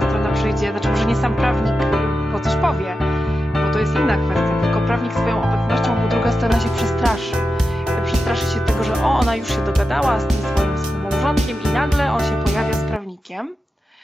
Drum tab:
HH |----------------|----------------|----------------|x-x-x-x-x-x-x-x-|
SD |----------------|----------------|----------------|-o--o-------o---|
FT |----------------|----------------|----------------|----------------|
BD |----------------|----------------|----------------|o---o---o---o---|

HH |x-x-x-x-x-x-x-x-|x-x-x-x-x-x-x-x-|
SD |-o--o-------o---|----o-------o---|
FT |----------------|------o-------o-|
BD |o---o---o---o-o-|----o---o---o---|